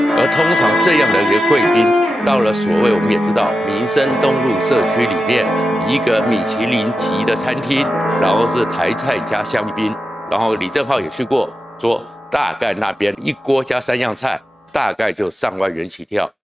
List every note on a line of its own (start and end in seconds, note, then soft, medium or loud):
0.00 0.09 A1 soft
0.00 0.09 A2 soft
0.00 0.11 F3 soft
0.00 0.12 A3 soft
0.00 0.11 D4 soft
0.09 0.56 A1 medium
0.09 0.57 A2 soft
0.09 1.64 E4 medium
0.59 1.05 E3 soft
0.59 1.05 A3 soft
0.59 1.05 C4 soft
1.09 1.61 D1 soft
1.09 1.61 D2 soft
1.62 2.15 F3 soft
1.62 2.16 C4 soft
1.62 2.16 D4 soft
1.62 2.19 F4 medium
2.17 2.76 E1 soft
2.17 2.76 E2 soft
2.17 3.39 G#3 medium
2.79 3.37 E3 soft
2.79 3.37 B3 soft
2.79 3.38 D4 soft
3.40 4.05 A1 soft
3.40 4.04 A2 soft
3.40 6.92 A3 medium
4.07 4.71 E3 soft
4.07 4.71 A3 soft
4.07 4.71 C4 soft
4.75 5.43 A1 soft
4.75 5.43 A2 soft
5.45 6.14 E3 soft
5.45 6.15 A3 soft
5.45 6.15 C4 soft
6.19 6.94 A1 soft
6.19 6.94 A2 soft
6.98 7.72 E3 soft
6.98 7.72 A3 soft
6.98 7.72 C4 soft
7.76 12.62 A1 soft
7.85 12.71 E2 soft
7.94 12.80 E3 soft
8.04 12.90 A3 soft
8.12 12.98 C4 soft
8.22 13.08 E4 soft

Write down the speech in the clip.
而通常这样的一个贵宾，到了所谓我们也知道民生东路社区里面一个米其林级的餐厅，然后是台菜加香槟，然后李正浩也去过，说大概那边一锅加三样菜，大概就上万元起跳。